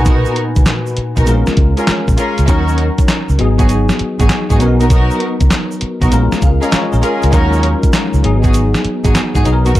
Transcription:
Already playing: fingered electric bass B1, tine electric piano A#2 D#4 F#4 B4 G#5
0.05 string section B3 D#4 F#4 A#4, kick, closed hi-hat, shaker
0.25 shaker
0.36 closed hi-hat
0.56 fingered electric bass C#2, kick, closed hi-hat, shaker
0.66 snare, clap, closed hi-hat, shaker
0.87 shaker
0.97 muted fingered electric bass stroke, closed hi-hat
1.16 fingered electric bass B1, string section B3 D#4 F#4 A#4, kick, closed hi-hat, shaker
1.26 fingered electric bass A#1, tine electric piano G#3 C4 F4 A#4, closed hi-hat, shaker
1.34 tine electric piano C#4
1.47 snare, shaker
1.57 fingered electric bass C#2, kick, closed hi-hat
1.77 string section C#4 F4 G#4 A#4, closed hi-hat, shaker
1.87 muted fingered electric bass stroke, snare, clap, closed hi-hat, shaker
2.08 fingered electric bass A#1, kick, shaker
2.17 string section C#4 F4 G#4 A#4, closed hi-hat, shaker
2.38 fingered electric bass C#2, closed hi-hat, shaker
2.47 fingered electric bass D#2, tine electric piano F#3 C#4 D#4 A#4, string section C#4 D#4 F#4 A#4, kick, closed hi-hat, shaker
2.68 shaker
2.78 closed hi-hat
2.98 kick, closed hi-hat, shaker
3.08 snare, clap, closed hi-hat, shaker
3.29 fingered electric bass C#2, shaker
3.38 fingered electric bass G#1, tine electric piano F#3 B3 D#4 G#4, closed hi-hat
3.58 string section B3 D#4 F#4 G#4, kick, closed hi-hat, shaker
3.69 closed hi-hat, shaker
3.89 snare, shaker
3.99 muted fingered electric bass stroke, closed hi-hat
4.19 fingered electric bass G#1, string section B3 D#4 F#4 G#4, kick, closed hi-hat, shaker
4.29 snare, clap, closed hi-hat, shaker
4.50 fingered electric bass G#2, string section B3 D#4 F#4 G#4, kick, shaker
4.59 fingered electric bass B1, tine electric piano F#3 B3 C#4 A#4, closed hi-hat, shaker
4.67 tine electric piano D#4
4.80 string section B3 D#4 F#4 A#4, closed hi-hat, shaker
4.90 string section B3 D#4 F#4 A#4, kick, closed hi-hat, shaker
5.11 shaker
5.20 closed hi-hat
5.40 fingered electric bass C#2, kick, closed hi-hat, shaker
5.51 snare, clap, closed hi-hat, shaker
5.71 shaker
5.81 muted fingered electric bass stroke, closed hi-hat
6.01 fingered electric bass B1, string section B3 D#4 F#4 A#4, kick, closed hi-hat, shaker
6.11 fingered electric bass A#1, tine electric piano G#3 C#4 F4 A#4, closed hi-hat, shaker
6.32 muted fingered electric bass stroke, snare, shaker
6.42 fingered electric bass C#2, tine electric piano G#4 F5, kick, closed hi-hat, shaker
6.62 string section C#4 F4 G#4 A#4, tine electric piano D#5, closed hi-hat, shaker
6.72 tine electric piano F4 C#5, muted fingered electric bass stroke, snare, clap, closed hi-hat, shaker
6.93 fingered electric bass A#1, tine electric piano C#4 A#4, shaker
7.02 string section C#4 F4 G#4 A#4, tine electric piano G#4, closed hi-hat, shaker
7.22 fingered electric bass C#2, tine electric piano G#3 F4, closed hi-hat, shaker
7.32 fingered electric bass D#2, tine electric piano F#3 C#4 D#4 A#4, string section C#4 D#4 F#4 A#4, kick, closed hi-hat, shaker
7.53 shaker
7.63 closed hi-hat
7.83 kick, closed hi-hat, shaker
7.93 snare, clap, closed hi-hat, shaker
8.14 fingered electric bass C#2, shaker
8.23 fingered electric bass G#1, tine electric piano F#3 B3 D#4 G#4, closed hi-hat
8.43 string section B3 D#4 F#4 G#4, kick, closed hi-hat, shaker
8.54 closed hi-hat, shaker
8.74 snare, shaker
8.85 muted fingered electric bass stroke, closed hi-hat
9.04 fingered electric bass G#1, string section B3 D#4 F#4 G#4, kick, closed hi-hat, shaker
9.15 snare, clap, closed hi-hat, shaker
9.35 fingered electric bass G#2, string section B3 D#4 F#4 G#4, kick, shaker
9.44 fingered electric bass B1, tine electric piano F#3 B3 D#4 G#4, closed hi-hat, shaker
9.53 tine electric piano A#4
9.65 string section B3 D#4 F#4 A#4, closed hi-hat, shaker
9.75 string section B3 D#4 F#4 A#4, kick, closed hi-hat, shaker

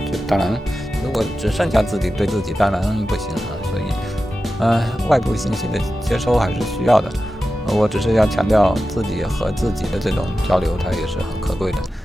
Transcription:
Already playing: steel-string acoustic guitar D3 F#3 A3 D4 F#4
0.00 picked electric bass D2, clean electric guitar A4
0.13 snare, closed hi-hat
0.39 steel-string acoustic guitar F#3 A3 D4 F#4, clean electric guitar A4, closed hi-hat
0.53 steel-string acoustic guitar A3 D4 F#4
0.66 picked electric bass D3, clean electric guitar F#4, kick, closed hi-hat
0.93 picked electric bass D2, steel-string acoustic guitar F#3 A3 D4 F#4, kick, snare, closed hi-hat
1.20 steel-string acoustic guitar F#3 A3 D4 F#4, clean electric guitar A4, snare, closed hi-hat
1.47 picked electric bass G1, steel-string acoustic guitar G3 B3 D4 F#4, clean electric guitar G4, kick, closed hi-hat
1.73 steel-string acoustic guitar G3 B3 D4 F#4, clean electric guitar F#4, kick, closed hi-hat
2.01 kick, closed hi-hat
2.15 picked electric bass C#2, clean electric guitar A4
2.28 clean electric guitar B4, snare, closed hi-hat
2.55 steel-string acoustic guitar G3 B3 D4 F#4, clean electric guitar A4, closed hi-hat
2.69 steel-string acoustic guitar B3 D4 F#4
2.82 kick, closed hi-hat
3.09 picked electric bass B1, steel-string acoustic guitar G3 B3 D4 F#4, clean electric guitar B4, kick, snare, closed hi-hat
3.36 steel-string acoustic guitar G3 B3 D4 F#4, clean electric guitar A4, snare, closed hi-hat
3.63 picked electric bass F#1, steel-string acoustic guitar G3 B3 D4 F#4, clean electric guitar B4, closed hi-hat
3.90 picked electric bass G1, steel-string acoustic guitar G3 B3 D4 F#4, clean electric guitar F#4, kick, closed hi-hat
4.18 kick, closed hi-hat
4.31 picked electric bass G1, clean electric guitar G4
4.45 snare, closed hi-hat
4.71 steel-string acoustic guitar G3 B3 D4 F#4, clean electric guitar G4, closed hi-hat
4.86 steel-string acoustic guitar B3 D4 F#4
4.99 picked electric bass G2, clean electric guitar F#4, kick, closed hi-hat
5.25 picked electric bass B1, steel-string acoustic guitar G3 B3 D4 F#4, kick, closed hi-hat
5.53 steel-string acoustic guitar G3 B3 D4 F#4, clean electric guitar A4, snare, closed hi-hat
5.79 picked electric bass C#2, steel-string acoustic guitar G3 B3 D4 F#4, clean electric guitar G4, kick, closed hi-hat
6.07 picked electric bass D2, steel-string acoustic guitar D3 F#3 A3 D4 F#4, clean electric guitar F#4, kick, closed hi-hat
6.34 kick, closed hi-hat
6.48 picked electric bass B1, clean electric guitar A4
6.61 clean electric guitar B4, snare, closed hi-hat
6.88 steel-string acoustic guitar F#3 A3 D4 F#4, clean electric guitar A4, closed hi-hat
7.02 steel-string acoustic guitar A3 D4 F#4
7.14 kick, closed hi-hat
7.41 picked electric bass C#2, steel-string acoustic guitar F#3 A3 D4 F#4, clean electric guitar B4, kick, snare, closed hi-hat
7.68 steel-string acoustic guitar F#3 A3 D4 F#4, clean electric guitar A4, snare, closed hi-hat
7.95 picked electric bass C#2, steel-string acoustic guitar F#3 A3 D4 F#4, clean electric guitar B4, closed hi-hat
8.22 picked electric bass D2, steel-string acoustic guitar D3 F#3 A3 D4 F#4, clean electric guitar F#4, kick, closed hi-hat
8.50 kick, closed hi-hat
8.63 picked electric bass D2, clean electric guitar A4
8.76 snare, closed hi-hat
9.04 steel-string acoustic guitar F#3 A3 D4 F#4, clean electric guitar A4, closed hi-hat
9.17 steel-string acoustic guitar A3 D4 F#4
9.30 picked electric bass D3, clean electric guitar F#4, kick, closed hi-hat
9.57 picked electric bass D2, steel-string acoustic guitar F#3 A3 D4 F#4, kick, closed hi-hat
9.84 steel-string acoustic guitar F#3 A3 D4 F#4, clean electric guitar A4, snare, closed hi-hat
10.11 picked electric bass A1, steel-string acoustic guitar A3 C#4 E4 A4, clean electric guitar G4, kick, closed hi-hat
10.38 steel-string acoustic guitar A2 E3 A3 C#4 E4 A4, clean electric guitar G4, kick, closed hi-hat
10.65 kick, closed hi-hat
10.79 picked electric bass E2, clean electric guitar A4
10.92 clean electric guitar B4, snare, closed hi-hat
11.19 steel-string acoustic guitar A3 C#4 E4 A4, clean electric guitar A4, closed hi-hat
11.33 steel-string acoustic guitar A3 C#4 E4 A4
11.46 kick, closed hi-hat
11.73 picked electric bass C#2, steel-string acoustic guitar A3 C#4 E4 A4, clean electric guitar B4, kick, closed hi-hat

